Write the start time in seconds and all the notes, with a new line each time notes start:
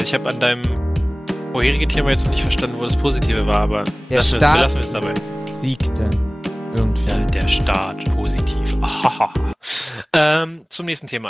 Already playing: D#3 G#3 C#4 G#4
0.00 snare, closed hi-hat
0.31 closed hi-hat
0.64 D#2 D#3 G3 A#3 G4, kick, closed hi-hat
0.96 C2, kick, closed hi-hat
1.28 D#3 G3 A#3 G4, snare, closed hi-hat
1.61 A#1, closed hi-hat
1.93 F1 D#3 G#3 C4 F4, closed hi-hat
2.12 kick
2.25 D#3 G#3 C4 F4, kick, closed hi-hat
2.44 kick, snare, closed hi-hat
2.58 snare, closed hi-hat
2.89 D#3 G#3 C4 F4, kick, closed hi-hat
3.09 G1
3.21 G#1 D#3 G#3 C4 G4, kick, closed hi-hat
3.54 closed hi-hat
3.86 snare, closed hi-hat
4.19 C2 D#3 G#3 C4 G4, kick, closed hi-hat
4.51 C#2 D#3 G#3 C#4 G#4, kick, closed hi-hat
4.83 closed hi-hat
5.01 D#3 G#3 C#4 G#4, closed hi-hat
5.16 snare, closed hi-hat
5.47 closed hi-hat
5.80 D#2 D#3 G3 A#3 G4, kick, closed hi-hat
6.12 C2, kick, closed hi-hat
6.44 D#3 G3 A#3 G4, snare, closed hi-hat
6.77 A#1, closed hi-hat
7.09 F1 D#3 G#3 C4 F4, closed hi-hat
7.29 kick
7.41 D#3 G#3 C4 F4, kick, closed hi-hat
7.60 kick, snare, closed hi-hat
7.74 snare, closed hi-hat
8.05 D#3 G#3 C4 F4, kick, closed hi-hat
8.25 G1
8.37 G#1 D#3 G#3 C4 G4, kick, closed hi-hat
8.70 closed hi-hat
9.02 snare, closed hi-hat
9.35 C2 D#3 G#3 C4 G4, kick, closed hi-hat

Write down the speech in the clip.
Ich habe an deinem vorherigen Thema jetzt noch nicht verstanden, wo das Positive war, aber der lassen, Staat wir es dabei. siegte. Irgendwie. Ja, der Staat, positiv. ähm, zum nächsten Thema.